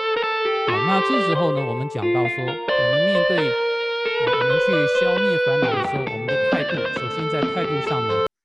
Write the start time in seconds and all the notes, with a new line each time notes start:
Already playing: A4
0.17 A#4
0.23 A4
0.45 G4
0.68 G4 A4
0.90 C5
1.13 D5
1.35 C5
1.57 A4
2.02 F4
2.25 F4
2.48 A#4
2.69 C5 D5
2.93 D5
3.15 C5
3.38 A#4
4.06 A4
4.27 B4
4.34 A4
4.42 B4
4.50 C5
4.73 D5
4.95 C5
5.17 B4
5.62 G4, snare
5.73 high tom
5.84 G4, mid tom
5.96 floor tom
6.07 D2 A4, kick, closed hi-hat
6.29 D2 C5, closed hi-hat
6.51 D2 D5, snare, closed hi-hat
6.60 D5
6.69 C5
6.74 D2 A#4 C5, kick, closed hi-hat
6.86 C5
6.96 D2 A4, kick, closed hi-hat
7.19 D2, kick, closed hi-hat
7.42 D2, snare, closed hi-hat
7.64 F2 G4, kick, closed hi-hat
7.87 A4, closed hi-hat
8.09 F2 C5, closed hi-hat